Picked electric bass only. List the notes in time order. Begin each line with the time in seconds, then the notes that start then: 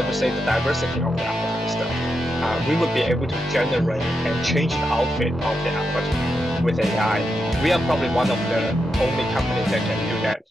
Already playing: G1
0.49 E1
0.94 E1
1.18 A1
1.89 E1
2.59 A1
3.05 E1
3.30 G1
3.75 E1
4.01 E1
4.46 E1
4.71 D2
5.17 E1
5.40 G1
6.12 E1
6.56 E1
6.83 A1
7.53 E1
8.23 A1
8.67 E1
8.94 A1
9.39 B1
9.65 A1